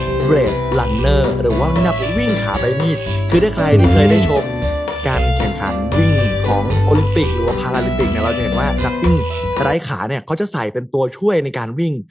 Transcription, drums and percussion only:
0.20 high bongo medium
0.20 short guiro medium
0.46 short guiro medium
0.72 high bongo medium
0.72 long guiro medium
1.24 high bongo medium
1.24 low bongo medium
1.24 short guiro medium
1.50 short guiro medium
1.76 high bongo medium
1.76 long guiro medium
2.02 high bongo soft
2.28 high bongo medium
2.28 short guiro medium
2.54 high bongo soft
2.54 short guiro medium
2.80 high bongo medium
2.80 long guiro medium
3.32 high bongo medium
3.32 low bongo medium
3.32 short guiro medium
3.58 high bongo soft
3.58 short guiro medium
3.84 high bongo medium
3.84 long guiro medium
4.36 high bongo medium
4.36 short guiro medium
4.62 short guiro medium
4.88 high bongo medium
4.88 long guiro medium
5.40 high bongo medium
5.40 low bongo medium
5.40 short guiro medium
5.66 short guiro medium
5.92 high bongo medium
5.92 long guiro medium
6.18 high bongo soft
6.44 high bongo medium
6.44 short guiro medium
6.70 high bongo soft
6.70 short guiro medium
6.95 high bongo medium
6.95 long guiro medium
7.48 high bongo medium
7.48 short guiro medium
7.74 low bongo medium
7.74 short guiro medium
8.00 high bongo medium
8.00 long guiro medium
8.52 high bongo medium
8.52 short guiro medium
8.78 short guiro medium
9.04 high bongo medium
9.04 long guiro medium
9.57 high bongo medium
9.57 low bongo medium
9.57 short guiro medium

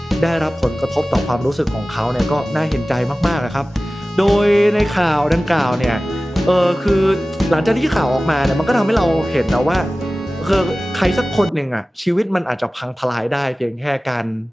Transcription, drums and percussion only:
0.10 kick medium
0.10 snare medium
0.10 closed hi-hat medium
0.37 open hi-hat medium
0.63 kick loud
0.63 closed hi-hat medium
0.89 open hi-hat medium
1.15 kick loud
1.15 snare medium
1.15 closed hi-hat medium
1.41 open hi-hat medium
1.67 kick loud
1.67 closed hi-hat medium
1.93 open hi-hat medium
2.19 kick loud
2.19 snare medium
2.19 closed hi-hat medium
2.46 open hi-hat medium
2.72 kick loud
2.72 closed hi-hat medium
2.98 open hi-hat medium
3.23 kick loud
3.23 snare loud
3.23 closed hi-hat medium
3.50 open hi-hat medium
3.76 kick loud
3.76 closed hi-hat medium
4.02 open hi-hat medium
4.28 kick loud
4.28 snare loud
4.28 closed hi-hat medium
4.54 open hi-hat medium
4.80 kick loud
4.80 closed hi-hat medium
5.06 open hi-hat medium
5.32 kick loud
5.32 snare soft
5.45 snare medium
5.58 snare medium
5.71 snare medium
5.84 kick loud
5.84 closed hi-hat medium
6.10 open hi-hat medium
6.36 kick loud
6.36 snare loud
6.36 closed hi-hat medium
6.62 open hi-hat medium
6.88 kick loud
6.88 closed hi-hat medium
7.14 open hi-hat medium
7.40 kick loud
7.40 snare loud
7.40 closed hi-hat medium
7.67 open hi-hat medium
7.92 kick medium
7.92 closed hi-hat medium
8.19 open hi-hat soft
8.44 kick loud
8.44 snare medium
8.44 closed hi-hat medium
8.71 open hi-hat medium
8.97 kick loud
8.97 closed hi-hat medium
9.23 open hi-hat medium
9.49 kick loud
9.49 snare loud
9.49 closed hi-hat medium
9.75 kick medium
9.75 open hi-hat medium
10.01 closed hi-hat medium
10.27 open hi-hat medium
10.52 kick loud
10.52 snare medium
10.52 closed hi-hat medium
10.79 open hi-hat medium
11.05 kick loud
11.05 closed hi-hat medium
11.31 open hi-hat medium

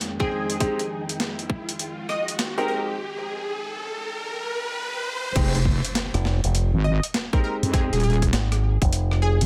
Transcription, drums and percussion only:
0.01 closed hi-hat medium
0.20 kick loud
0.50 closed hi-hat medium
0.60 kick loud
0.60 closed hi-hat medium
0.79 closed hi-hat soft
1.09 closed hi-hat medium
1.20 snare loud
1.20 closed hi-hat medium
1.39 closed hi-hat soft
1.50 kick loud
1.69 closed hi-hat medium
1.79 closed hi-hat medium
2.09 cross-stick soft
2.28 closed hi-hat medium
2.39 snare loud
2.39 closed hi-hat medium
5.36 kick loud
5.36 closed hi-hat medium
5.36 crash loud
5.55 closed hi-hat soft
5.65 kick medium
5.85 closed hi-hat medium
5.95 snare loud
5.95 closed hi-hat medium
6.14 cross-stick soft
6.14 closed hi-hat soft
6.25 snare medium
6.44 closed hi-hat medium
6.55 closed hi-hat medium
7.03 closed hi-hat medium
7.14 snare loud
7.14 closed hi-hat medium
7.33 kick loud
7.63 closed hi-hat medium
7.74 kick loud
7.74 closed hi-hat medium
7.93 closed hi-hat soft
8.00 closed hi-hat soft
8.04 closed hi-hat soft
8.10 closed hi-hat soft
8.13 closed hi-hat soft
8.22 kick medium
8.22 closed hi-hat medium
8.33 snare loud
8.33 closed hi-hat medium
8.52 cross-stick soft
8.52 closed hi-hat soft
8.82 kick loud
8.82 closed hi-hat medium
8.93 closed hi-hat medium
9.11 cross-stick soft
9.41 closed hi-hat medium

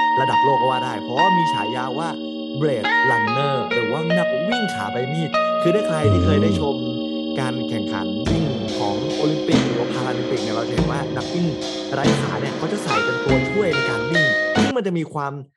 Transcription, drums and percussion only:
8.26 kick medium
8.26 closed hi-hat medium
8.68 closed hi-hat medium
9.10 closed hi-hat medium
9.51 snare medium
9.51 closed hi-hat medium
9.94 closed hi-hat medium
10.37 closed hi-hat medium
10.78 kick medium
10.78 closed hi-hat medium
11.20 closed hi-hat medium
11.61 closed hi-hat medium
12.04 snare medium
12.04 closed hi-hat medium
12.46 closed hi-hat medium
12.88 closed hi-hat medium
13.28 kick medium
13.28 closed hi-hat medium
13.71 closed hi-hat medium
14.13 closed hi-hat medium
14.55 snare loud
14.55 closed hi-hat medium

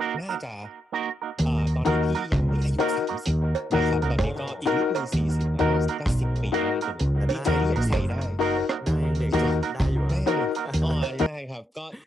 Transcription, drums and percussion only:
1.38 closed hi-hat medium
1.67 closed hi-hat medium
1.85 closed hi-hat medium
2.15 closed hi-hat medium
2.32 kick medium
2.32 cross-stick loud
2.32 closed hi-hat medium
2.62 closed hi-hat medium
2.79 closed hi-hat medium
2.79 cowbell medium
3.07 closed hi-hat medium
3.26 closed hi-hat loud
3.55 closed hi-hat medium
3.55 cowbell medium
3.71 closed hi-hat medium
4.02 closed hi-hat soft
4.19 kick loud
4.19 cross-stick loud
4.19 closed hi-hat medium
4.19 cowbell medium
4.48 closed hi-hat medium
4.67 closed hi-hat medium
4.95 closed hi-hat medium
4.95 cowbell medium
5.12 closed hi-hat loud
5.41 closed hi-hat medium
5.59 closed hi-hat medium
5.88 closed hi-hat medium
6.06 kick loud
6.06 cross-stick medium
6.06 closed hi-hat medium
6.36 closed hi-hat soft
6.54 closed hi-hat medium
6.81 closed hi-hat medium
7.00 closed hi-hat medium
7.29 closed hi-hat medium
7.29 cowbell medium
7.45 closed hi-hat medium
7.76 closed hi-hat medium
7.93 kick loud
7.93 cross-stick loud
7.93 closed hi-hat medium
7.93 cowbell medium
8.21 closed hi-hat medium
8.41 open hi-hat soft
8.69 cross-stick medium
8.69 closed hi-hat medium
8.69 cowbell medium
8.86 closed hi-hat medium
9.15 closed hi-hat medium
9.33 closed hi-hat medium
9.63 closed hi-hat medium
9.80 kick loud
9.80 cross-stick loud
9.80 closed hi-hat medium
10.09 closed hi-hat soft
10.27 closed hi-hat medium
10.27 cowbell medium
10.55 closed hi-hat medium
10.73 closed hi-hat loud
11.03 closed hi-hat medium
11.03 cowbell medium
11.19 closed hi-hat medium

